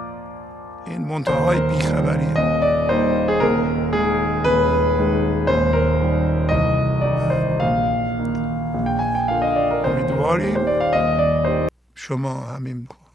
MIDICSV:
0, 0, Header, 1, 2, 480
1, 0, Start_track
1, 0, Key_signature, -3, "major"
1, 0, Tempo, 571973
1, 1073, Time_signature, 4, 2, 24, 8
1, 1073, Tempo, 545455
1, 2033, Tempo, 518135
1, 6353, Tempo, 564440
1, 9233, Tempo, 526778
1, 10388, End_track
2, 0, Start_track
2, 0, Title_t, "Grand piano"
2, 0, Program_c, 0, 0
2, 0, Control_c, 0, 64, 127
2, 0, Note_on_c, 0, 46, 55
2, 0, Note_on_c, 0, 53, 50
2, 0, Note_on_c, 0, 58, 47
2, 0, Note_on_c, 0, 65, 48
2, 0, Note_on_c, 0, 74, 67
2, 0, Note_on_c, 0, 82, 77
2, 0, Note_on_c, 0, 86, 96
2, 560, Note_off_c, 0, 74, 0
2, 560, Note_off_c, 0, 82, 0
2, 589, Note_off_c, 0, 86, 0
2, 1026, Note_off_c, 0, 46, 0
2, 1031, Note_off_c, 0, 53, 0
2, 1033, Note_off_c, 0, 58, 0
2, 1037, Note_off_c, 0, 65, 0
2, 1064, Note_on_c, 0, 72, 88
2, 1082, Note_on_c, 0, 27, 49
2, 1082, Note_on_c, 0, 39, 60
2, 1088, Control_c, 0, 64, 0
2, 1259, Control_c, 0, 64, 127
2, 1302, Note_on_c, 0, 70, 70
2, 1312, Note_off_c, 0, 72, 0
2, 1563, Note_on_c, 0, 55, 40
2, 1567, Note_on_c, 0, 58, 38
2, 1574, Note_on_c, 0, 63, 39
2, 2001, Note_off_c, 0, 55, 0
2, 2003, Note_off_c, 0, 58, 0
2, 2006, Note_off_c, 0, 63, 0
2, 2009, Note_off_c, 0, 27, 0
2, 2009, Note_off_c, 0, 39, 0
2, 2021, Note_on_c, 0, 75, 86
2, 2026, Note_off_c, 0, 70, 0
2, 2035, Note_on_c, 0, 39, 47
2, 2037, Note_on_c, 0, 27, 52
2, 2048, Control_c, 0, 64, 0
2, 2215, Control_c, 0, 64, 127
2, 2262, Note_on_c, 0, 74, 84
2, 2272, Note_off_c, 0, 75, 0
2, 2515, Note_off_c, 0, 74, 0
2, 2516, Note_on_c, 0, 72, 85
2, 2534, Note_on_c, 0, 55, 46
2, 2535, Note_on_c, 0, 58, 47
2, 2541, Note_on_c, 0, 63, 51
2, 2878, Note_on_c, 0, 68, 87
2, 2882, Note_off_c, 0, 72, 0
2, 2974, Note_off_c, 0, 55, 0
2, 2974, Note_off_c, 0, 58, 0
2, 2977, Note_off_c, 0, 39, 0
2, 2977, Note_off_c, 0, 63, 0
2, 2978, Note_off_c, 0, 27, 0
2, 2989, Note_on_c, 0, 70, 93
2, 3001, Note_off_c, 0, 68, 0
2, 3009, Note_on_c, 0, 39, 59
2, 3011, Note_on_c, 0, 27, 52
2, 3023, Control_c, 0, 64, 0
2, 3185, Control_c, 0, 64, 127
2, 3475, Note_on_c, 0, 68, 88
2, 3476, Note_off_c, 0, 70, 0
2, 3496, Note_on_c, 0, 51, 46
2, 3497, Note_on_c, 0, 56, 43
2, 3503, Note_on_c, 0, 63, 47
2, 3937, Note_off_c, 0, 51, 0
2, 3938, Note_off_c, 0, 56, 0
2, 3941, Note_off_c, 0, 63, 0
2, 3942, Note_off_c, 0, 39, 0
2, 3943, Note_off_c, 0, 27, 0
2, 3955, Note_on_c, 0, 71, 105
2, 3965, Note_off_c, 0, 68, 0
2, 3972, Note_on_c, 0, 27, 54
2, 3976, Note_on_c, 0, 39, 52
2, 4454, Note_on_c, 0, 51, 45
2, 4459, Note_on_c, 0, 56, 49
2, 4459, Note_on_c, 0, 63, 45
2, 4893, Note_off_c, 0, 51, 0
2, 4895, Note_off_c, 0, 56, 0
2, 4895, Note_off_c, 0, 63, 0
2, 4901, Note_off_c, 0, 27, 0
2, 4904, Note_off_c, 0, 39, 0
2, 4908, Note_on_c, 0, 72, 94
2, 4922, Note_off_c, 0, 71, 0
2, 4923, Note_on_c, 0, 27, 53
2, 4926, Note_on_c, 0, 39, 60
2, 4944, Control_c, 0, 64, 0
2, 5074, Control_c, 0, 64, 127
2, 5148, Note_on_c, 0, 70, 78
2, 5152, Note_off_c, 0, 72, 0
2, 5412, Note_on_c, 0, 51, 40
2, 5414, Note_on_c, 0, 55, 39
2, 5417, Note_on_c, 0, 63, 38
2, 5836, Note_off_c, 0, 27, 0
2, 5838, Note_off_c, 0, 39, 0
2, 5839, Note_off_c, 0, 51, 0
2, 5840, Note_off_c, 0, 55, 0
2, 5841, Note_off_c, 0, 63, 0
2, 5847, Note_on_c, 0, 75, 83
2, 5860, Note_off_c, 0, 70, 0
2, 5867, Note_on_c, 0, 36, 56
2, 5868, Note_on_c, 0, 24, 49
2, 5881, Control_c, 0, 64, 0
2, 6022, Control_c, 0, 64, 127
2, 6334, Note_on_c, 0, 74, 68
2, 6343, Note_off_c, 0, 75, 0
2, 6356, Note_on_c, 0, 51, 35
2, 6356, Note_on_c, 0, 55, 39
2, 6360, Note_on_c, 0, 63, 40
2, 6581, Note_on_c, 0, 72, 64
2, 6585, Note_off_c, 0, 74, 0
2, 6813, Note_off_c, 0, 51, 0
2, 6813, Note_off_c, 0, 55, 0
2, 6815, Note_off_c, 0, 63, 0
2, 6817, Note_off_c, 0, 36, 0
2, 6818, Note_off_c, 0, 24, 0
2, 6833, Note_on_c, 0, 77, 80
2, 6839, Note_off_c, 0, 72, 0
2, 6851, Note_on_c, 0, 46, 43
2, 6852, Note_on_c, 0, 34, 43
2, 6863, Control_c, 0, 64, 0
2, 7012, Control_c, 0, 64, 127
2, 7329, Note_on_c, 0, 51, 29
2, 7335, Note_on_c, 0, 58, 27
2, 7338, Note_on_c, 0, 63, 33
2, 7768, Note_off_c, 0, 51, 0
2, 7771, Note_off_c, 0, 58, 0
2, 7772, Note_off_c, 0, 63, 0
2, 7773, Note_off_c, 0, 46, 0
2, 7774, Note_off_c, 0, 34, 0
2, 7804, Note_on_c, 0, 34, 44
2, 7810, Note_on_c, 0, 46, 40
2, 7816, Control_c, 0, 64, 0
2, 7909, Note_on_c, 0, 79, 67
2, 7914, Note_off_c, 0, 77, 0
2, 7972, Control_c, 0, 64, 127
2, 8016, Note_on_c, 0, 80, 70
2, 8036, Note_off_c, 0, 79, 0
2, 8150, Note_off_c, 0, 80, 0
2, 8153, Note_on_c, 0, 79, 58
2, 8266, Note_on_c, 0, 77, 72
2, 8278, Note_off_c, 0, 79, 0
2, 8281, Note_on_c, 0, 50, 32
2, 8284, Note_on_c, 0, 58, 36
2, 8289, Note_on_c, 0, 65, 35
2, 8380, Note_on_c, 0, 75, 61
2, 8394, Note_off_c, 0, 77, 0
2, 8499, Note_on_c, 0, 74, 60
2, 8511, Note_off_c, 0, 75, 0
2, 8626, Note_on_c, 0, 70, 63
2, 8630, Note_off_c, 0, 74, 0
2, 8725, Note_off_c, 0, 50, 0
2, 8726, Note_off_c, 0, 58, 0
2, 8729, Note_off_c, 0, 65, 0
2, 8733, Note_off_c, 0, 34, 0
2, 8737, Note_off_c, 0, 46, 0
2, 8741, Note_on_c, 0, 72, 73
2, 8752, Note_off_c, 0, 70, 0
2, 8761, Note_on_c, 0, 39, 44
2, 8762, Note_on_c, 0, 27, 44
2, 8777, Control_c, 0, 64, 0
2, 8924, Control_c, 0, 64, 127
2, 8980, Note_on_c, 0, 70, 54
2, 8988, Note_off_c, 0, 72, 0
2, 9238, Note_on_c, 0, 51, 33
2, 9238, Note_on_c, 0, 58, 30
2, 9248, Note_on_c, 0, 67, 33
2, 9343, Note_off_c, 0, 70, 0
2, 9355, Note_on_c, 0, 72, 70
2, 9460, Note_on_c, 0, 74, 74
2, 9473, Note_off_c, 0, 72, 0
2, 9584, Note_on_c, 0, 77, 80
2, 9585, Note_off_c, 0, 74, 0
2, 9678, Note_off_c, 0, 51, 0
2, 9678, Note_off_c, 0, 58, 0
2, 9682, Note_off_c, 0, 27, 0
2, 9682, Note_off_c, 0, 39, 0
2, 9683, Note_off_c, 0, 67, 0
2, 9696, Note_on_c, 0, 75, 76
2, 9707, Note_off_c, 0, 77, 0
2, 9713, Note_on_c, 0, 39, 40
2, 9716, Note_on_c, 0, 27, 38
2, 9729, Control_c, 0, 64, 0
2, 9861, Control_c, 0, 64, 127
2, 9931, Note_on_c, 0, 74, 75
2, 9946, Note_off_c, 0, 75, 0
2, 10168, Note_on_c, 0, 72, 69
2, 10183, Note_off_c, 0, 74, 0
2, 10187, Note_on_c, 0, 51, 35
2, 10190, Note_on_c, 0, 58, 37
2, 10197, Note_on_c, 0, 67, 42
2, 10388, Note_off_c, 0, 27, 0
2, 10388, Note_off_c, 0, 39, 0
2, 10388, Note_off_c, 0, 51, 0
2, 10388, Note_off_c, 0, 58, 0
2, 10388, Note_off_c, 0, 67, 0
2, 10388, Note_off_c, 0, 72, 0
2, 10388, End_track
0, 0, End_of_file